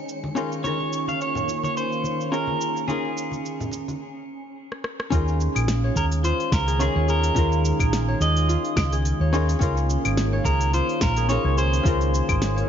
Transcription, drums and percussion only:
0.09 cabasa
0.24 high conga
0.37 muted conga, cabasa
0.52 cabasa
0.64 high conga, cabasa
0.80 muted conga
0.93 cabasa
1.08 high conga, cabasa
1.21 cabasa
1.35 low conga, cabasa
1.48 muted conga, cabasa
1.63 high conga, cabasa
1.77 cabasa
1.92 cabasa
2.04 muted conga, high conga, cabasa
2.21 cabasa
2.33 cabasa
2.47 high conga
2.61 cabasa
2.77 cabasa
2.88 high conga, cabasa
3.18 cabasa
3.31 high conga, cabasa
3.46 cabasa
3.61 low conga, cabasa
3.71 muted conga, cabasa
3.88 high conga, cabasa
4.72 cross-stick
4.84 cross-stick
5.00 cross-stick
5.12 kick, open hi-hat, cabasa
5.28 cabasa
5.41 cabasa
5.56 open hi-hat, cabasa, claves
5.68 snare, open hi-hat, cabasa
5.96 kick, cabasa
6.12 open hi-hat, cabasa
6.24 open hi-hat, cabasa
6.40 open hi-hat
6.52 kick, snare, cabasa
6.68 open hi-hat, cabasa
6.80 open hi-hat, cabasa
7.09 cabasa
7.23 open hi-hat, cabasa
7.36 kick, open hi-hat, cabasa
7.52 cabasa
7.65 cabasa
7.80 kick, open hi-hat, cabasa, claves
7.93 snare, open hi-hat, cabasa
8.21 cabasa
8.36 open hi-hat, cabasa
8.49 open hi-hat, cabasa
8.64 open hi-hat
8.76 kick, snare, cabasa, claves
8.92 open hi-hat, cabasa
9.05 open hi-hat, cabasa
9.34 cabasa
9.49 open hi-hat, cabasa
9.61 kick, open hi-hat, cabasa
9.77 cabasa
9.90 cabasa
10.05 open hi-hat, cabasa, claves
10.17 snare, open hi-hat, cabasa
10.45 kick, cabasa
10.61 open hi-hat, cabasa
10.73 open hi-hat, cabasa
10.89 open hi-hat
11.01 kick, snare, cabasa
11.16 open hi-hat, cabasa
11.29 open hi-hat, cabasa
11.58 cabasa
11.73 open hi-hat, cabasa
11.85 kick, open hi-hat, cabasa
12.01 open hi-hat, cabasa
12.14 cabasa
12.29 kick, open hi-hat, cabasa, claves
12.42 snare, open hi-hat, cabasa
12.58 open hi-hat

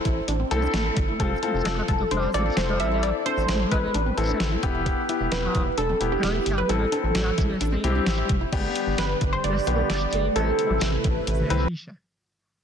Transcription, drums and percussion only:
0.05 kick, closed hi-hat
0.28 closed hi-hat
0.51 closed hi-hat
0.74 snare, closed hi-hat
0.97 kick, closed hi-hat
1.20 kick, closed hi-hat
1.43 closed hi-hat
1.65 snare, closed hi-hat
1.88 kick, closed hi-hat
2.11 closed hi-hat
2.34 closed hi-hat
2.57 snare, closed hi-hat
2.80 closed hi-hat
3.03 closed hi-hat
3.26 closed hi-hat
3.48 snare, closed hi-hat
3.71 kick, closed hi-hat
3.94 closed hi-hat
4.18 closed hi-hat
4.40 snare, closed hi-hat
4.63 kick, closed hi-hat
4.86 kick, closed hi-hat
5.09 closed hi-hat
5.32 snare, closed hi-hat
5.55 kick, closed hi-hat
5.78 closed hi-hat
6.01 closed hi-hat
6.23 snare, closed hi-hat
6.46 closed hi-hat
6.69 closed hi-hat
6.92 closed hi-hat
7.15 snare, closed hi-hat
7.38 kick, closed hi-hat
7.61 closed hi-hat
7.84 closed hi-hat
8.06 snare, closed hi-hat
8.29 kick, closed hi-hat
8.53 kick, closed hi-hat, crash
8.76 closed hi-hat
8.98 snare, closed hi-hat
9.21 kick, closed hi-hat
9.44 closed hi-hat
9.67 closed hi-hat
9.90 snare, closed hi-hat
10.13 closed hi-hat
10.36 closed hi-hat
10.59 closed hi-hat
10.81 snare, closed hi-hat
11.04 kick, closed hi-hat
11.27 closed hi-hat
11.50 closed hi-hat

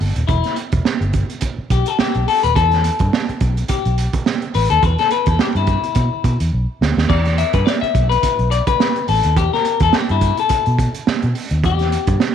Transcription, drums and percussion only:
0.01 open hi-hat
0.16 closed hi-hat
0.28 kick, closed hi-hat
0.44 snare, closed hi-hat
0.56 closed hi-hat
0.72 kick, closed hi-hat
0.85 snare
1.02 closed hi-hat
1.13 kick, closed hi-hat
1.30 closed hi-hat
1.41 kick, closed hi-hat
1.70 kick, closed hi-hat
1.86 closed hi-hat
1.99 snare
2.14 closed hi-hat
2.28 open hi-hat
2.43 closed hi-hat
2.56 kick, closed hi-hat
2.71 snare, closed hi-hat
2.84 closed hi-hat
2.99 kick, closed hi-hat
3.13 snare
3.29 closed hi-hat
3.41 kick, closed hi-hat
3.57 closed hi-hat
3.68 kick, closed hi-hat
3.85 closed hi-hat
3.98 closed hi-hat
4.13 kick, closed hi-hat
4.26 snare
4.42 closed hi-hat
4.54 open hi-hat
4.70 closed hi-hat
4.83 kick, closed hi-hat
4.98 snare, closed hi-hat
5.11 closed hi-hat
5.26 kick, closed hi-hat
5.39 snare
5.56 closed hi-hat
5.67 kick, closed hi-hat
5.84 closed hi-hat
5.95 kick, closed hi-hat
6.24 kick, closed hi-hat
6.40 closed hi-hat
6.82 snare
6.98 snare
7.10 kick, crash
7.25 snare, closed hi-hat
7.38 closed hi-hat
7.53 kick, closed hi-hat
7.67 snare
7.83 closed hi-hat
7.95 kick, closed hi-hat
8.12 closed hi-hat
8.23 kick, closed hi-hat
8.39 closed hi-hat
8.52 closed hi-hat
8.67 kick, closed hi-hat
8.80 snare
8.96 closed hi-hat
9.08 open hi-hat
9.23 closed hi-hat
9.36 kick, closed hi-hat
9.54 snare
9.65 closed hi-hat
9.80 kick, closed hi-hat
9.93 snare
10.09 closed hi-hat
10.21 kick, closed hi-hat
10.37 closed hi-hat
10.49 kick, closed hi-hat
10.66 closed hi-hat
10.79 kick, closed hi-hat
10.94 closed hi-hat
11.07 snare
11.22 closed hi-hat
11.35 open hi-hat
11.51 closed hi-hat
11.64 kick, closed hi-hat
11.79 snare, closed hi-hat
11.92 closed hi-hat
12.07 kick, closed hi-hat
12.20 snare

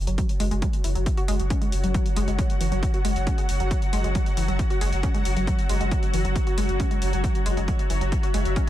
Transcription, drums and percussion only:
0.07 closed hi-hat
0.18 kick, closed hi-hat
0.29 closed hi-hat
0.40 open hi-hat
0.51 closed hi-hat
0.62 kick, closed hi-hat
0.73 closed hi-hat
0.84 open hi-hat
0.95 closed hi-hat
1.06 kick, closed hi-hat
1.17 closed hi-hat
1.28 open hi-hat
1.40 closed hi-hat
1.50 kick, closed hi-hat
1.62 closed hi-hat
1.72 open hi-hat
1.84 closed hi-hat
1.94 kick, closed hi-hat
2.06 closed hi-hat
2.16 open hi-hat
2.28 closed hi-hat
2.39 kick, closed hi-hat
2.50 closed hi-hat
2.61 open hi-hat
2.72 closed hi-hat
2.83 kick, closed hi-hat
2.94 closed hi-hat
3.05 open hi-hat
3.16 closed hi-hat
3.27 kick, closed hi-hat
3.38 closed hi-hat
3.49 open hi-hat
3.60 closed hi-hat
3.71 kick, closed hi-hat
3.82 closed hi-hat
3.93 open hi-hat
4.04 closed hi-hat
4.15 kick, closed hi-hat
4.26 closed hi-hat
4.37 open hi-hat
4.48 closed hi-hat
4.59 kick, closed hi-hat
4.70 closed hi-hat
4.81 open hi-hat
4.92 closed hi-hat
5.03 kick, closed hi-hat
5.14 closed hi-hat
5.25 open hi-hat
5.37 closed hi-hat
5.47 kick, closed hi-hat
5.59 closed hi-hat
5.69 open hi-hat
5.81 closed hi-hat
5.91 kick, closed hi-hat
6.03 closed hi-hat
6.14 open hi-hat
6.25 closed hi-hat
6.36 kick, closed hi-hat
6.47 closed hi-hat
6.58 open hi-hat
6.69 closed hi-hat
6.80 kick, closed hi-hat
6.91 closed hi-hat
7.02 open hi-hat
7.13 closed hi-hat
7.24 kick, closed hi-hat
7.35 closed hi-hat
7.46 open hi-hat
7.57 closed hi-hat
7.68 kick, closed hi-hat
7.79 closed hi-hat
7.90 open hi-hat
8.01 closed hi-hat
8.12 kick, closed hi-hat
8.23 closed hi-hat
8.34 open hi-hat
8.45 closed hi-hat
8.56 kick, closed hi-hat

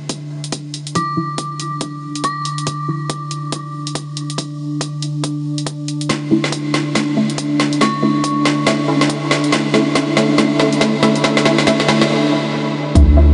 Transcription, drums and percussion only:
0.09 kick, closed hi-hat
0.44 closed hi-hat
0.52 kick, closed hi-hat
0.74 closed hi-hat
0.87 closed hi-hat
0.95 kick, closed hi-hat
1.38 kick, closed hi-hat
1.60 closed hi-hat
1.81 kick, closed hi-hat
2.15 closed hi-hat
2.24 kick, closed hi-hat
2.45 closed hi-hat
2.58 closed hi-hat
2.67 kick, closed hi-hat
3.10 kick, closed hi-hat
3.31 closed hi-hat
3.52 kick, closed hi-hat
3.87 closed hi-hat
3.95 kick, closed hi-hat
4.17 closed hi-hat
4.30 closed hi-hat
4.38 kick, closed hi-hat
4.81 kick, closed hi-hat
5.02 closed hi-hat
5.24 kick, closed hi-hat
5.58 closed hi-hat
5.67 kick, closed hi-hat
5.88 closed hi-hat
6.01 closed hi-hat
6.09 kick, snare, closed hi-hat
6.44 snare
6.52 kick, closed hi-hat
6.74 snare, closed hi-hat
6.95 kick, snare, closed hi-hat
7.30 closed hi-hat
7.38 kick, closed hi-hat
7.60 snare, closed hi-hat
7.73 closed hi-hat
7.81 kick, snare, closed hi-hat
8.24 kick, closed hi-hat
8.45 snare, closed hi-hat
8.67 kick, snare, closed hi-hat
9.01 snare, closed hi-hat
9.09 kick, closed hi-hat
9.31 snare, closed hi-hat
9.44 closed hi-hat
9.52 kick, snare, closed hi-hat
9.74 snare
9.95 kick, snare, closed hi-hat
10.17 snare, closed hi-hat
10.38 kick, snare, closed hi-hat
10.60 snare
10.73 closed hi-hat
10.81 kick, snare, closed hi-hat
11.03 snare, closed hi-hat
11.16 closed hi-hat
11.24 kick, snare, closed hi-hat
11.37 snare
11.45 snare
11.58 snare
11.67 kick, snare, closed hi-hat
11.80 snare
11.88 snare, closed hi-hat
12.01 snare
12.95 kick, closed hi-hat

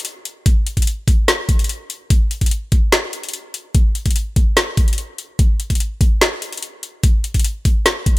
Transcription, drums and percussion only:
0.05 closed hi-hat
0.25 closed hi-hat
0.46 kick, closed hi-hat
0.67 closed hi-hat
0.77 kick, closed hi-hat
0.82 closed hi-hat
0.87 closed hi-hat
1.08 kick, closed hi-hat
1.28 snare, closed hi-hat
1.49 kick, closed hi-hat
1.59 closed hi-hat
1.64 closed hi-hat
1.69 closed hi-hat
1.90 closed hi-hat
2.10 kick, closed hi-hat
2.31 closed hi-hat
2.41 kick, closed hi-hat
2.46 closed hi-hat
2.51 closed hi-hat
2.72 kick, closed hi-hat
2.92 snare, closed hi-hat
3.13 closed hi-hat
3.23 closed hi-hat
3.29 closed hi-hat
3.33 closed hi-hat
3.54 closed hi-hat
3.75 kick, closed hi-hat
3.95 closed hi-hat
4.06 kick, closed hi-hat
4.11 closed hi-hat
4.16 closed hi-hat
4.36 kick, closed hi-hat
4.57 snare, closed hi-hat
4.77 kick, closed hi-hat
4.88 closed hi-hat
4.93 closed hi-hat
4.98 closed hi-hat
5.18 closed hi-hat
5.39 kick, closed hi-hat
5.60 closed hi-hat
5.70 kick, closed hi-hat
5.75 closed hi-hat
5.80 closed hi-hat
6.01 kick, closed hi-hat
6.21 snare, closed hi-hat
6.42 closed hi-hat
6.53 closed hi-hat
6.57 closed hi-hat
6.62 closed hi-hat
6.83 closed hi-hat
7.03 kick, closed hi-hat
7.24 closed hi-hat
7.34 kick, closed hi-hat
7.39 closed hi-hat
7.44 closed hi-hat
7.65 kick, closed hi-hat
7.86 snare, closed hi-hat
8.06 kick, closed hi-hat

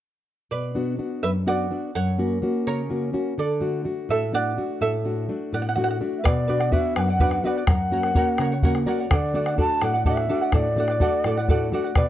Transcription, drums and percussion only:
6.25 bombo rim, bombo low
6.61 bombo rim
6.72 bombo rim, bombo low
6.96 bombo rim
7.08 bombo rim
7.20 bombo low
7.31 bombo rim
7.67 bombo rim, bombo low
8.03 bombo rim
8.15 bombo rim, bombo low
8.38 bombo rim
8.51 bombo rim
8.63 bombo low
8.75 bombo rim
9.11 bombo rim, bombo low
9.46 bombo rim
9.58 bombo rim, bombo low
9.82 bombo rim
10.05 bombo low
10.17 bombo rim
10.52 bombo rim, bombo low
10.88 bombo rim
11.00 bombo rim, bombo low
11.13 bombo rim
11.24 bombo rim
11.48 bombo low
11.72 bombo rim
11.95 bombo rim, bombo low

